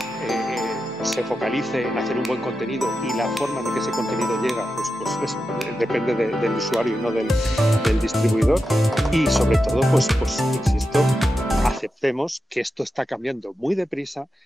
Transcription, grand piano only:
0.00 0.27 E3 medium
0.00 0.27 A3 medium
0.00 0.27 C4 medium
0.00 0.27 G4 medium
0.29 0.85 E3 medium
0.29 0.85 A3 medium
0.29 0.85 C4 medium
0.29 0.85 G4 medium
1.00 1.30 E3 medium
1.00 1.30 A3 medium
1.00 1.30 C4 medium
1.00 1.31 E4 medium
1.41 1.72 E3 medium
1.41 1.72 A3 medium
1.41 1.72 C4 medium
1.41 1.72 G4 medium
1.84 1.93 E3 medium
1.84 1.94 A3 medium
1.84 1.94 C4 medium
1.84 1.94 G4 medium
1.97 2.59 E3 medium
1.97 2.59 A3 medium
1.97 2.59 C4 medium
1.97 2.59 G4 medium
2.81 3.12 E3 medium
2.81 3.12 A3 medium
2.81 3.12 C4 medium
2.81 3.12 A4 medium
3.24 3.55 E3 medium
3.24 3.55 A3 medium
3.24 3.55 C4 medium
3.24 3.55 C5 medium
3.65 3.96 E3 medium
3.65 3.96 A3 medium
3.65 3.96 C4 medium
3.65 3.96 A4 medium
4.08 4.18 E3 medium
4.08 4.18 A3 medium
4.08 4.18 C4 medium
4.08 4.18 A4 medium
4.21 4.83 E3 medium
4.21 4.83 A3 medium
4.21 4.83 C4 medium
4.21 4.84 A4 medium
5.05 5.36 D3 medium
5.05 5.36 G3 medium
5.05 5.37 B3 medium
5.05 5.37 G4 medium
5.48 5.79 D3 medium
5.48 5.79 G3 medium
5.48 5.79 B3 medium
5.48 5.79 G4 medium
5.89 6.20 D3 medium
5.89 6.21 G3 medium
5.89 6.21 B3 medium
5.89 6.21 G4 medium
6.32 6.42 D3 medium
6.32 6.42 G3 medium
6.32 6.42 B3 medium
6.32 6.42 G4 medium
6.46 7.08 D3 medium
6.46 7.08 G3 medium
6.46 7.08 B3 medium
6.46 7.08 A4 loud
7.30 7.51 C4 medium
7.30 7.51 E4 medium
7.30 7.51 A4 medium
7.58 7.69 C4 medium
7.58 7.69 E4 medium
7.58 7.69 A4 medium
7.73 8.44 C4 medium
7.73 8.44 E4 medium
7.73 8.44 A4 medium
8.70 9.01 C4 medium
8.70 9.01 E4 medium
8.70 9.01 G4 medium
9.13 9.25 C4 medium
9.13 9.25 E4 medium
9.13 9.25 A4 medium
9.26 9.71 G3 medium
9.26 9.72 A3 medium
9.26 9.72 C4 medium
9.26 9.72 E4 medium
9.26 9.72 A4 medium
9.82 9.93 G3 medium
9.82 9.93 A3 medium
9.82 9.93 C4 medium
9.82 9.93 E4 medium
9.82 9.93 A4 medium
9.97 10.68 G3 medium
9.97 10.68 A3 medium
9.97 10.68 C4 medium
9.97 10.68 E4 medium
9.97 10.68 G4 medium
10.94 11.25 G3 medium
10.94 11.25 A3 medium
10.94 11.25 C4 medium
10.94 11.25 E4 medium
10.94 11.25 C5 medium
11.37 11.68 G3 medium
11.37 11.68 A3 medium
11.37 11.68 C4 medium
11.37 11.68 E4 medium
11.37 11.68 A4 medium

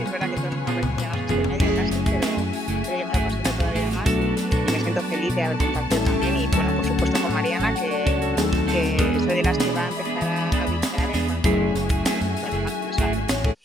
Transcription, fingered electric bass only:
0.37 0.63 C#3 loud
0.83 0.96 C#2 loud
1.29 1.55 F1 medium
1.60 1.86 F#1 loud
1.91 2.16 F#1 loud
2.37 2.50 F#2 medium
2.68 2.81 F#1 medium
3.14 3.40 G#1 medium
3.44 3.70 A1 medium
3.75 4.01 A1 loud
4.06 4.32 B1 loud
4.52 4.65 B2 medium
4.68 4.94 A2 medium
5.29 5.55 B2 loud
5.75 5.88 B1 medium
5.90 6.16 A1 medium
6.22 6.47 C#2 medium
6.52 6.78 D2 loud
6.83 7.09 D2 loud
7.29 7.42 A2 medium
7.59 7.72 A1 medium
8.07 8.32 C#2 medium
8.37 8.68 D#2 loud
8.68 8.99 D2 medium
8.99 9.24 E2 loud
9.44 9.60 E3 medium
9.60 9.86 B2 medium
10.22 10.47 E3 loud
10.68 10.80 E2 medium
11.14 11.39 E2 medium
11.44 11.70 F#1 loud
11.75 12.01 F#1 loud
12.21 12.34 F#2 medium
12.52 12.65 F#1 medium
12.98 13.24 G#1 loud
13.29 13.55 A1 medium

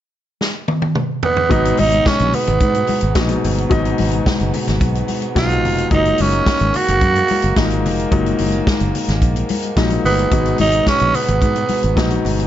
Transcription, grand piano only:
1.49 2.19 B2 medium
1.49 2.19 F#3 medium
1.49 2.19 G#3 medium
1.49 2.19 D#4 loud
3.16 3.50 B2 medium
3.16 3.50 F#3 medium
3.16 3.50 G#3 medium
3.16 3.50 D#4 medium
3.70 4.39 B2 medium
3.70 4.39 F#3 medium
3.70 4.39 G#3 medium
3.70 4.40 D#4 loud
5.35 5.70 B2 medium
5.35 5.70 F#3 medium
5.35 5.70 G#3 soft
5.35 5.71 D#4 medium
5.90 6.59 A#2 medium
5.90 6.59 F#3 medium
5.90 6.60 G#3 medium
5.90 6.60 D#4 medium
7.56 7.91 A#2 medium
7.56 7.91 F#3 medium
7.56 7.91 G#3 medium
7.56 7.91 D#4 medium
8.11 8.80 A#2 medium
8.11 8.80 F#3 medium
8.11 8.80 G#3 medium
8.11 8.80 D#4 medium
9.76 10.11 A#2 medium
9.76 10.11 F#3 medium
9.76 10.11 G#3 medium
9.76 10.11 D#4 medium
10.31 11.00 B2 medium
10.31 11.00 F#3 medium
10.31 11.01 G#3 medium
10.31 11.01 D#4 medium
11.96 12.31 B2 medium
11.96 12.31 F#3 medium
11.96 12.32 G#3 medium
11.96 12.32 D#4 medium

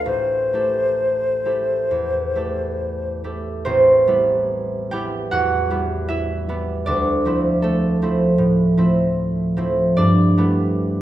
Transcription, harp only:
0.00 0.10 D2 soft
0.00 0.52 A3 soft
0.00 0.10 F4 soft
0.00 0.53 A4 soft
0.00 0.11 B4 soft
0.00 0.11 D5 soft
0.06 3.65 A1 soft
0.53 1.44 A3 soft
0.53 1.44 E4 soft
0.53 1.45 G4 soft
0.53 1.45 A4 soft
1.45 2.34 A3 soft
1.45 2.35 E4 soft
1.45 2.36 G4 soft
1.45 2.36 A4 soft
1.91 3.71 E2 soft
2.35 3.23 A3 soft
2.35 3.23 E4 soft
2.35 3.23 G4 soft
2.35 3.24 A4 soft
3.24 7.14 A3 soft
3.24 4.07 E4 soft
3.24 4.91 G4 soft
3.24 7.15 A4 soft
3.65 6.90 A1 medium
3.65 7.25 C4 medium
3.65 7.55 C5 medium
4.07 4.91 G3 soft
4.07 4.92 B3 soft
4.07 4.92 E4 soft
4.91 5.69 G3 soft
4.91 5.70 B3 soft
4.91 5.70 E4 soft
4.91 6.91 G4 medium
4.91 6.90 G5 medium
5.31 6.91 E2 soft
5.31 6.91 F#4 medium
5.31 6.65 F#5 medium
5.70 6.47 G3 soft
5.70 6.48 B3 soft
5.70 6.08 E4 soft
6.08 6.48 E4 medium
6.08 9.98 E5 medium
6.49 6.90 G3 soft
6.49 6.91 B3 soft
6.49 7.26 E4 soft
6.86 10.01 D2 medium
6.86 9.97 D4 medium
6.86 9.95 D5 medium
7.25 8.01 F3 soft
7.25 7.62 A3 soft
7.25 8.02 C4 soft
7.25 8.02 E4 soft
7.62 8.01 A3 soft
7.62 11.01 A4 medium
8.02 8.76 F3 soft
8.02 8.77 A3 soft
8.02 8.77 C4 soft
8.02 8.77 E4 soft
8.38 10.00 A2 soft
8.77 9.56 F3 soft
8.77 9.56 A3 soft
8.77 9.57 C4 soft
8.77 9.57 E4 soft
9.57 10.01 F3 soft
9.57 10.37 A3 soft
9.57 10.02 C4 soft
9.57 10.37 E4 soft
9.97 11.01 G2 soft
9.97 11.01 D4 medium
9.97 11.01 D5 medium
10.37 11.01 G3 soft
10.37 11.01 A3 soft
10.37 11.01 B3 soft
10.37 11.01 E4 soft

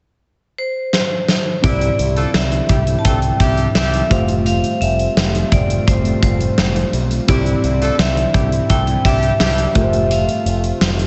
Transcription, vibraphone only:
0.58 1.67 C5 medium
1.64 2.36 D5 medium
2.35 3.00 E5 medium
2.99 3.05 A5 medium
3.05 3.41 G5 loud
3.40 3.56 E5 medium
3.75 4.12 E5 medium
4.11 4.27 F5 medium
4.46 4.82 F5 loud
4.81 5.54 E5 medium
5.52 5.88 D5 medium
5.87 6.21 C5 medium
6.23 6.89 C5 medium
7.29 7.95 D5 medium
7.99 8.72 E5 medium
8.70 9.06 G5 loud
9.06 9.75 E5 loud
9.77 10.12 E5 medium
10.12 10.78 F5 medium

